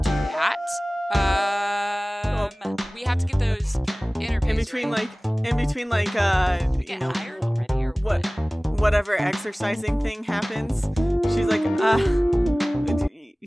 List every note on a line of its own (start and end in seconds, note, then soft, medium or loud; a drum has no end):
0.05 0.24 D2 loud
0.05 0.24 C4 loud
0.05 0.24 D4 loud
0.05 0.24 F4 loud
0.05 0.24 A4 loud
0.05 0.31 G5 loud
0.05 kick loud
0.05 snare loud
0.05 crash medium
0.34 1.40 F5 loud
1.14 1.33 D2 loud
1.14 1.33 C4 loud
1.14 1.33 D4 loud
1.14 1.33 F4 loud
1.14 1.34 A4 loud
1.14 kick loud
1.14 snare loud
1.14 crash medium
1.40 1.93 D#5 loud
2.24 2.45 G1 loud
2.24 kick loud
2.24 closed hi-hat loud
2.38 closed hi-hat soft
2.51 closed hi-hat medium
2.65 2.75 G2 loud
2.65 closed hi-hat soft
2.78 snare loud
2.78 clap medium
2.78 closed hi-hat loud
3.06 3.26 F2 medium
3.06 closed hi-hat medium
3.19 closed hi-hat soft
3.33 3.54 G2 loud
3.33 kick loud
3.33 closed hi-hat medium
3.60 kick medium
3.60 closed hi-hat medium
3.73 3.84 C2 medium
3.73 closed hi-hat medium
3.87 snare loud
3.87 clap medium
3.87 closed hi-hat medium
4.01 4.12 A#1 loud
4.15 4.25 E2 medium
4.15 closed hi-hat medium
4.28 4.39 D#2 loud
4.28 kick medium
4.28 closed hi-hat medium
4.42 4.63 D2 loud
4.42 kick loud
4.42 closed hi-hat medium
4.56 closed hi-hat soft
4.69 closed hi-hat medium
4.83 4.93 D3 medium
4.83 closed hi-hat soft
4.97 snare loud
4.97 clap medium
4.97 closed hi-hat medium
5.24 5.45 A2 medium
5.24 closed hi-hat medium
5.38 closed hi-hat soft
5.51 5.72 D3 loud
5.51 kick loud
5.51 closed hi-hat medium
5.78 closed hi-hat medium
5.92 6.02 F#2 medium
5.92 closed hi-hat soft
6.06 snare loud
6.06 clap medium
6.06 closed hi-hat medium
6.19 6.30 F2 loud
6.33 6.43 D2 medium
6.33 kick medium
6.33 closed hi-hat medium
6.46 6.57 C#2 medium
6.46 closed hi-hat medium
6.60 6.81 C2 loud
6.60 kick loud
6.60 closed hi-hat loud
6.74 closed hi-hat soft
6.87 closed hi-hat medium
7.01 7.11 C3 medium
7.01 closed hi-hat soft
7.15 snare loud
7.15 clap medium
7.15 closed hi-hat loud
7.42 7.63 A#2 medium
7.42 closed hi-hat medium
7.56 closed hi-hat soft
7.69 7.90 C3 loud
7.69 kick loud
7.69 closed hi-hat medium
7.96 kick medium
7.96 closed hi-hat medium
8.10 8.21 F2 medium
8.10 closed hi-hat medium
8.24 snare loud
8.24 clap medium
8.24 closed hi-hat medium
8.37 8.48 D#2 loud
8.51 8.61 E2 medium
8.51 closed hi-hat medium
8.64 8.75 D#2 medium
8.64 kick medium
8.64 closed hi-hat medium
8.78 8.99 D2 loud
8.78 kick loud
8.78 closed hi-hat loud
8.92 closed hi-hat soft
9.05 closed hi-hat medium
9.19 9.30 D3 medium
9.19 closed hi-hat medium
9.33 snare loud
9.33 clap medium
9.33 closed hi-hat medium
9.60 9.81 A2 medium
9.60 closed hi-hat medium
9.74 closed hi-hat soft
9.87 10.08 D3 loud
9.87 kick loud
9.87 closed hi-hat medium
10.01 closed hi-hat soft
10.15 closed hi-hat medium
10.28 10.39 F2 medium
10.28 closed hi-hat medium
10.42 snare loud
10.42 clap medium
10.42 closed hi-hat medium
10.55 10.66 D2 medium
10.55 closed hi-hat soft
10.69 10.80 A1 medium
10.69 kick medium
10.69 closed hi-hat medium
10.83 10.93 G#1 medium
10.83 closed hi-hat medium
10.96 11.17 G1 loud
10.96 11.06 A#3 medium
10.96 11.53 F4 loud
10.96 kick loud
10.96 closed hi-hat loud
11.10 closed hi-hat soft
11.24 11.44 G1 loud
11.24 11.49 A#3 medium
11.24 11.49 D4 medium
11.24 11.49 F4 medium
11.24 11.49 A4 medium
11.24 muted clean electric guitar stroke soft
11.24 closed hi-hat medium
11.37 11.46 C4 medium
11.37 closed hi-hat medium
11.51 11.57 G2 medium
11.51 11.80 D#4 loud
11.51 snare loud
11.51 clap medium
11.51 closed hi-hat loud
11.65 11.75 G2 medium
11.65 11.73 A#3 medium
11.65 11.73 D4 medium
11.65 11.73 F4 medium
11.65 11.74 A#4 loud
11.78 12.46 A#3 medium
11.78 11.87 D4 medium
11.78 12.46 D4 medium
11.78 12.46 F4 medium
11.78 12.08 G4 loud
11.78 12.46 A4 medium
11.78 closed hi-hat medium
11.92 12.03 G1 medium
11.92 12.01 A#3 medium
11.92 closed hi-hat medium
12.05 12.14 D4 medium
12.05 12.48 F4 loud
12.05 kick loud
12.05 closed hi-hat medium
12.32 12.53 A#1 loud
12.32 muted clean electric guitar stroke soft
12.32 kick loud
12.32 closed hi-hat medium
12.46 12.55 C4 medium
12.46 12.87 D4 medium
12.46 closed hi-hat medium
12.60 muted clean electric guitar stroke soft
12.60 snare loud
12.60 clap loud
12.60 closed hi-hat medium
12.74 12.84 C2 medium
12.74 12.83 D4 medium
12.87 12.98 E2 medium
12.87 12.97 A#3 medium
12.87 13.08 D4 loud
12.87 closed hi-hat medium
13.01 13.08 D#2 loud
13.01 kick medium
13.01 closed hi-hat medium